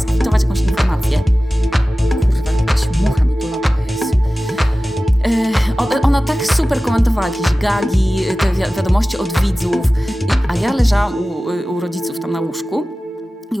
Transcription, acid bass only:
0.08 0.15 A2 medium
0.20 0.30 C4 medium
0.32 0.46 B2 medium
0.44 0.70 A2 medium
0.68 0.74 A3 medium
0.79 0.86 A2 medium
0.92 1.01 A2 medium
1.03 1.10 A2 medium
1.16 1.22 G2 medium
1.74 1.81 A2 loud
1.87 1.93 A2 medium
1.98 2.05 A2 medium
2.11 2.20 C4 medium
2.22 2.36 B2 medium
2.35 2.38 A2 medium
2.59 2.68 A2 medium
2.70 2.77 G2 medium
2.82 2.95 A2 medium
2.93 3.04 E3 medium
3.06 3.12 C3 loud
3.65 3.72 A2 loud
3.78 3.84 A2 medium
3.89 3.96 A2 medium
4.01 4.11 C4 medium
4.13 4.20 B2 medium
4.25 4.51 A2 medium
4.49 4.55 A3 medium
4.60 4.67 A2 medium
4.73 4.82 A2 medium
4.84 4.91 A2 medium
4.97 5.03 G2 medium
5.55 5.62 A2 loud
5.68 5.74 A2 medium
5.79 5.86 A2 medium
5.92 6.01 C4 medium
6.03 6.10 B2 medium
6.16 6.41 A2 medium
6.40 6.46 A3 medium
6.51 6.58 A2 medium
6.63 6.73 A2 medium
6.74 6.81 A2 medium
6.87 6.93 G2 medium
7.46 7.53 A2 loud
7.59 7.65 A2 medium
7.70 7.77 A2 medium
7.82 7.92 C4 medium
7.94 8.01 B2 medium
8.06 8.32 A2 medium
8.30 8.36 A3 medium
8.41 8.48 A2 medium
8.54 8.63 A2 medium
8.65 8.72 A2 medium
8.78 8.84 G2 medium
9.36 9.43 A2 loud
9.49 9.55 A2 medium
9.60 9.67 A2 medium
9.73 9.82 C4 medium
9.84 9.91 B2 medium
9.97 10.03 A2 medium
10.08 10.12 A3 medium
10.21 10.30 G2 medium
10.32 10.46 C4 medium
10.44 10.50 A2 medium
10.55 10.62 A2 loud
10.68 10.72 G3 medium
10.79 11.01 A2 medium

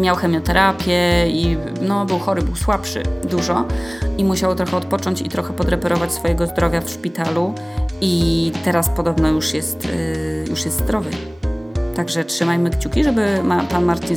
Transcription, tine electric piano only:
0.47 0.98 A#3 medium
0.47 0.99 D#4 medium
0.47 0.99 G#4 medium
0.47 0.99 C5 loud
1.11 1.37 A#3 medium
1.11 1.38 D#4 medium
1.11 1.38 G#4 medium
1.11 1.38 D#5 medium
1.43 2.38 C4 medium
1.43 2.39 F4 medium
1.43 2.39 A#4 medium
1.43 2.39 D5 medium
3.04 3.37 C4 medium
3.04 3.37 F4 medium
3.04 3.37 A#4 medium
3.04 3.37 D5 medium
3.36 3.64 B3 medium
3.36 3.65 E4 medium
3.36 3.65 A4 medium
3.36 3.65 D5 loud
3.68 3.95 B3 medium
3.68 3.95 E4 medium
3.68 3.95 A4 medium
3.68 3.96 C#5 medium
4.01 4.97 A#3 medium
4.01 4.97 D#4 medium
4.01 4.97 G#4 medium
4.01 4.97 C#5 medium
5.63 6.14 A#3 medium
5.63 6.15 D#4 medium
5.63 6.15 G#4 medium
5.63 6.15 A#4 loud
5.95 6.15 F#5 medium
5.95 6.15 C6 medium
6.16 6.27 F5 medium
6.16 6.27 A#5 medium
6.28 6.48 D#5 medium
6.28 6.47 G#5 medium
6.49 6.79 C#5 medium
6.49 6.79 F#5 medium
6.59 7.54 A#3 medium
6.59 7.54 D#4 medium
6.59 7.55 G#4 medium
6.59 7.55 C5 loud
8.20 8.72 A#3 medium
8.20 8.72 D#4 medium
8.20 8.72 G#4 medium
8.20 8.73 C5 medium
8.53 8.73 D#5 medium
8.53 8.73 G#5 medium
8.74 8.84 F5 medium
8.74 8.85 C6 medium
8.85 9.05 F5 medium
8.85 9.05 A#5 medium
9.07 9.38 D#5 medium
9.07 9.37 G#5 medium
9.17 10.12 A#3 medium
9.17 10.13 D#4 medium
9.17 10.13 G#4 medium
9.17 10.13 C5 loud
10.78 11.30 A#3 medium
10.78 11.31 D#4 medium
10.78 10.88 F#4 medium
10.78 11.31 C5 medium
10.86 11.34 G#4 medium
11.43 11.69 A#3 medium
11.43 11.70 D#4 medium
11.43 11.70 G#4 medium
11.43 11.70 C5 medium
11.75 12.71 C4 medium
11.75 12.71 F4 medium
11.75 12.71 A#4 medium
11.75 12.71 D5 medium
12.94 13.05 G#4 medium
12.94 13.04 D5 medium
13.06 13.25 C5 medium
13.06 13.25 F5 medium
13.26 13.37 D5 medium
13.26 13.37 G#5 medium
13.38 13.58 F5 medium
13.38 13.57 C6 medium
13.59 13.90 F5 medium
13.59 13.89 A#5 medium
13.69 13.97 A#3 loud
13.69 13.97 D#4 medium
13.69 13.98 G#4 medium
13.69 13.98 C#5 loud
14.02 14.15 A#3 medium
14.02 14.15 D#4 medium
14.02 14.15 G#4 medium
14.02 14.15 C#5 medium

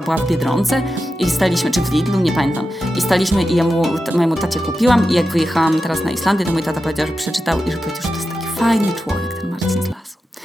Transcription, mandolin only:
0.03 0.09 C#5 medium
0.18 0.24 B4 medium
0.26 0.31 B4 medium
0.33 0.39 B4 medium
0.41 0.46 B4 medium
0.48 0.51 B4 medium
0.53 0.60 B4 soft
0.69 1.24 F#4 medium
1.22 1.29 A4 medium
1.32 1.38 A4 medium
1.40 1.44 A4 medium
1.46 1.52 A4 medium
1.54 1.60 A4 medium
1.61 1.68 A4 medium
1.76 1.82 G4 medium
1.83 1.90 G4 medium
1.91 1.97 G4 medium
1.98 2.05 G4 soft
2.06 2.12 G4 medium
2.13 2.21 G4 soft
2.28 2.80 A4 medium
2.81 2.86 A4 medium
2.87 2.94 A4 medium
2.95 3.02 A4 medium
3.03 3.10 A4 medium
3.11 3.16 A4 medium
3.17 3.24 A4 medium
3.34 3.40 B4 medium
3.42 3.46 B4 medium
3.48 3.54 B4 medium
3.57 3.60 B4 medium
3.62 3.68 B4 medium
3.70 3.76 B4 medium
3.84 4.32 E5 loud
4.36 4.41 D5 medium
4.42 4.49 D5 medium
4.52 4.57 D5 medium
4.59 4.63 D5 medium
4.64 4.72 D5 medium
4.74 4.80 D5 medium
4.88 4.95 C#5 medium
4.98 5.02 C#5 medium
5.03 5.09 C#5 medium
5.10 5.17 C#5 medium
5.18 5.25 C#5 medium
5.26 5.32 C#5 medium
5.39 5.45 C#5 medium
5.46 5.54 C#5 medium
5.55 5.62 C#5 medium
5.63 5.70 C#5 medium
5.72 5.77 C#5 medium
5.79 5.85 C#5 medium
5.94 5.99 C#5 medium
6.01 6.07 C#5 medium
6.08 6.15 C#5 medium
6.16 6.21 C#5 medium
6.22 6.30 C#5 medium
6.31 6.38 C#5 medium
6.45 6.53 A4 medium
6.55 6.60 A4 medium
6.62 6.68 A4 medium
6.69 6.75 A4 medium
6.76 6.83 A4 medium
6.84 6.91 A4 soft
7.00 7.48 F#4 medium
7.52 7.58 A4 medium
7.59 7.66 A4 medium
7.67 7.75 A4 medium
7.76 7.81 A4 medium
7.82 7.88 A4 medium
7.89 7.97 A4 medium
8.04 8.11 G4 medium
8.13 8.17 G4 medium
8.19 8.26 G4 medium
8.27 8.33 G4 medium
8.35 8.41 G4 medium
8.43 8.49 G4 medium
8.58 8.63 A4 medium
8.64 8.71 A4 medium
8.72 8.79 A4 medium
8.80 8.87 A4 medium
8.88 8.94 A4 medium
8.95 9.01 A4 medium
9.09 9.58 C#5 medium
9.63 9.68 B4 medium
9.70 9.75 B4 medium
9.76 9.83 B4 medium
9.86 9.92 B4 soft

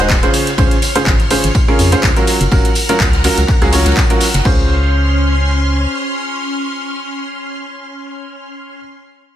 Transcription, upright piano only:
0.00 0.14 G#3 loud
0.00 0.14 D#4 medium
0.00 0.13 F#4 loud
0.00 0.14 G#4 medium
0.00 0.14 C5 loud
0.23 0.48 C#3 medium
0.23 0.48 C#4 medium
0.23 0.48 F4 medium
0.23 0.48 G#4 medium
0.23 0.48 C5 loud
0.58 0.74 C#3 loud
0.58 0.75 C#4 medium
0.58 0.75 F4 medium
0.58 0.75 G#4 medium
0.58 0.75 C5 loud
0.96 1.10 C#3 loud
0.96 1.10 C#4 medium
0.96 1.10 F4 medium
0.96 1.10 G#4 medium
0.96 1.10 C5 loud
1.31 1.47 C#3 medium
1.31 1.47 C#4 medium
1.31 1.47 F4 medium
1.31 1.47 G#4 medium
1.31 1.47 C5 loud
1.68 1.88 C#3 loud
1.68 1.88 C#4 medium
1.68 1.88 F4 medium
1.68 1.88 G#4 medium
1.68 1.88 A#4 loud
1.92 2.07 C#3 loud
1.92 2.07 C#4 medium
1.92 2.07 F4 medium
1.92 2.07 G#4 medium
1.92 2.07 C5 loud
2.17 2.41 F#3 medium
2.17 2.41 C#4 medium
2.17 2.41 F4 medium
2.17 2.41 F#4 medium
2.17 2.41 A#4 loud
2.52 2.68 F#3 medium
2.52 2.68 C#4 medium
2.52 2.68 F4 medium
2.52 2.68 F#4 medium
2.52 2.68 A#4 loud
2.89 3.04 F#3 medium
2.89 3.04 C#4 medium
2.89 3.04 F4 medium
2.89 3.04 F#4 medium
2.89 3.04 A#4 loud
3.24 3.41 F#3 medium
3.24 3.41 C#4 medium
3.24 3.41 F4 medium
3.24 3.41 F#4 medium
3.24 3.41 A#4 loud
3.62 3.70 F#3 loud
3.62 3.70 C#4 medium
3.62 3.70 F4 medium
3.62 3.70 F#4 medium
3.62 3.70 G#4 loud
3.73 3.98 F#3 medium
3.73 3.98 C#4 medium
3.73 3.98 F4 medium
3.73 3.98 F#4 medium
3.73 3.98 C#5 medium
4.10 4.25 F#3 medium
4.10 4.25 C#4 medium
4.10 4.25 F4 medium
4.10 4.25 F#4 medium
4.10 4.25 A#4 medium
4.45 8.78 C#4 medium
4.45 8.78 F4 medium
4.45 8.77 G#4 medium
4.45 8.78 C5 loud

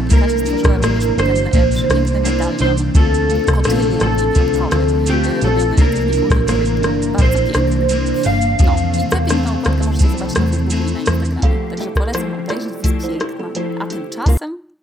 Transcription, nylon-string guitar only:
0.00 0.10 A3 soft
0.00 0.10 C4 soft
0.00 0.10 E4 medium
0.09 0.46 C3 medium
0.09 0.47 A#3 medium
0.09 0.46 D4 medium
0.09 0.44 E4 medium
0.46 0.81 A#3 soft
0.46 0.81 D4 medium
0.46 0.82 E4 medium
0.81 1.17 C3 medium
0.81 1.17 A#3 medium
0.81 1.17 D4 medium
0.81 1.15 E4 medium
1.16 1.52 A#3 soft
1.16 1.53 D4 soft
1.16 1.52 E4 medium
1.52 1.88 C3 medium
1.52 1.89 A#3 medium
1.52 1.89 D4 medium
1.52 1.87 E4 medium
1.89 2.23 A#3 soft
1.89 2.23 D4 medium
1.89 2.24 E4 medium
2.23 2.59 C3 medium
2.23 2.59 A#3 medium
2.23 2.59 D4 loud
2.23 2.58 E4 medium
2.59 2.95 A#3 soft
2.59 2.95 D4 soft
2.59 2.94 E4 medium
2.95 3.30 D3 medium
2.95 3.30 A3 medium
2.95 3.31 C4 medium
2.95 3.29 F4 medium
3.30 3.65 A3 soft
3.30 3.66 C4 medium
3.30 3.66 F4 medium
3.66 4.01 D3 medium
3.66 4.01 A3 medium
3.66 4.01 C4 medium
3.66 3.99 F4 loud
4.00 4.36 A3 soft
4.00 4.37 C4 soft
4.00 4.36 F4 medium
4.36 4.71 D3 medium
4.36 4.72 A3 medium
4.36 4.72 C4 medium
4.36 4.70 F4 medium
4.72 5.07 A3 soft
4.72 5.07 C4 medium
4.72 5.07 F4 medium
5.07 5.42 D3 medium
5.07 5.42 A3 medium
5.07 5.43 C4 medium
5.07 5.41 F4 medium
5.42 5.78 A3 soft
5.42 5.78 C4 medium
5.42 5.77 F4 medium
5.77 6.13 C3 medium
5.77 6.13 A#3 medium
5.77 6.12 D4 medium
5.77 6.11 E4 medium
6.12 6.47 A#3 soft
6.12 6.47 D4 medium
6.12 6.48 E4 medium
6.47 6.83 C3 medium
6.47 6.83 A#3 medium
6.47 6.82 D4 medium
6.47 6.80 E4 medium
6.82 7.18 A#3 medium
6.82 7.19 D4 medium
6.82 7.18 E4 medium
7.18 7.53 C3 medium
7.18 7.54 A#3 medium
7.18 7.54 D4 medium
7.18 7.52 E4 medium
7.53 7.89 A#3 medium
7.53 7.89 D4 medium
7.53 7.89 E4 medium
7.89 8.24 C3 medium
7.89 8.25 A#3 medium
7.89 8.24 D4 medium
7.89 8.25 E4 medium
8.25 8.60 A#3 soft
8.25 8.60 D4 soft
8.59 8.95 F3 medium
8.59 8.95 A3 medium
8.59 8.95 C4 medium
8.96 9.30 A3 soft
8.96 9.30 C4 medium
9.31 9.66 A3 loud
9.31 9.65 C4 medium
9.65 10.00 A3 soft
9.65 10.01 C4 medium
9.65 10.01 E4 medium
10.00 10.36 F3 medium
10.00 10.37 A3 medium
10.00 10.36 C4 medium
10.00 10.35 E4 medium
10.36 10.70 A3 medium
10.36 10.71 C4 medium
10.36 10.72 E4 medium
10.72 11.07 A3 medium
10.72 11.07 C4 medium
10.72 11.06 E4 medium
11.07 11.42 A3 medium
11.07 11.43 C4 medium
11.07 11.42 E4 medium
11.43 11.78 F3 medium
11.43 11.78 A3 medium
11.43 11.77 G4 medium
11.78 12.13 A3 soft
11.78 12.13 E4 medium
11.78 12.13 G4 medium
12.13 12.48 F3 medium
12.13 12.49 A3 medium
12.13 12.48 E4 medium
12.13 12.47 G4 medium
12.48 12.83 A3 soft
12.48 12.83 E4 soft
12.48 12.84 G4 soft
12.83 13.19 F3 medium
12.83 13.19 A3 medium
12.83 13.19 E4 medium
12.83 13.17 G4 medium
13.19 13.54 A3 soft
13.19 13.55 E4 medium
13.19 13.54 G4 medium
13.55 13.90 F3 medium
13.55 13.90 A3 medium
13.55 13.91 E4 medium
13.55 13.89 G4 medium
13.90 14.25 A3 soft
13.90 14.26 E4 soft
13.90 14.26 G4 soft
14.26 14.37 C#3 medium
14.26 14.37 A#3 medium
14.26 14.37 D#4 medium
14.26 14.37 F4 medium

